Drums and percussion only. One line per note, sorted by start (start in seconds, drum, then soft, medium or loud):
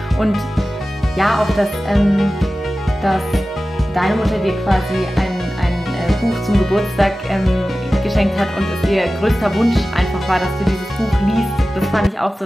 0.10 kick loud
0.10 closed hi-hat medium
0.34 open hi-hat medium
0.57 kick loud
0.57 snare loud
0.57 closed hi-hat medium
0.81 open hi-hat medium
1.03 kick loud
1.03 closed hi-hat medium
1.26 open hi-hat medium
1.49 kick medium
1.49 snare loud
1.49 closed hi-hat medium
1.72 open hi-hat medium
1.95 kick loud
1.95 closed hi-hat medium
2.18 open hi-hat medium
2.41 kick loud
2.41 snare loud
2.41 closed hi-hat medium
2.65 open hi-hat medium
2.87 kick loud
2.87 closed hi-hat medium
3.10 open hi-hat medium
3.33 kick loud
3.33 snare medium
3.33 closed hi-hat medium
3.57 open hi-hat medium
3.79 kick loud
3.79 closed hi-hat medium
4.02 open hi-hat medium
4.25 kick loud
4.25 snare loud
4.25 closed hi-hat medium
4.49 open hi-hat medium
4.71 kick loud
4.71 crash medium
4.94 open hi-hat medium
5.17 kick loud
5.17 snare loud
5.17 closed hi-hat medium
5.40 open hi-hat medium
5.62 kick loud
5.62 closed hi-hat medium
5.85 open hi-hat medium
6.09 kick loud
6.09 snare loud
6.09 closed hi-hat medium
6.32 open hi-hat medium
6.55 kick loud
6.55 closed hi-hat medium
6.77 open hi-hat medium
7.00 kick loud
7.00 snare loud
7.00 closed hi-hat medium
7.23 open hi-hat medium
7.46 kick loud
7.46 closed hi-hat medium
7.69 open hi-hat medium
7.92 kick loud
7.92 snare loud
7.92 closed hi-hat medium
8.15 kick loud
8.15 open hi-hat medium
8.38 closed hi-hat medium
8.61 open hi-hat medium
8.83 kick loud
8.83 snare loud
8.83 closed hi-hat medium
9.06 open hi-hat medium
9.29 kick loud
9.29 closed hi-hat medium
9.53 open hi-hat medium
9.75 kick loud
9.75 snare loud
9.75 closed hi-hat medium
9.98 kick loud
9.98 open hi-hat medium
10.21 closed hi-hat medium
10.44 open hi-hat medium
10.67 kick loud
10.67 snare loud
10.67 closed hi-hat medium
10.89 open hi-hat medium
11.12 kick loud
11.12 closed hi-hat medium
11.36 open hi-hat medium
11.59 kick loud
11.59 snare medium
11.82 snare medium
11.93 snare medium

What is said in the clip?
Und ja, auch das, ähm, dass deine Mutter dir quasi ein, ein äh, Buch zum Geburtstag ähm, geschenkt hat und es ihr größter Wunsch einfach war, dass du dieses Buch liest. Das fand ich auch so.